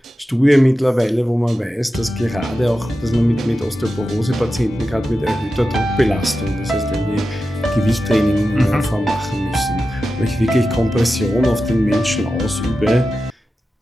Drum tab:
CC |--------|--------|--------|x-------|
HH |x-x-x-x-|xxxxxxxx|xxxxxxxx|-xxxxxxx|
SD |--------|--o---o-|--o---o-|--o---o-|
BD |--------|o---oo--|---ooo-o|oo-o-o--|

CC |--------|--------|--------|
HH |xxxxxxxx|xxxxxxxx|xxxxxxxo|
SD |--o---o-|--o---o-|--o---o-|
BD |oo--oo--|oo-o-o--|oo--oo--|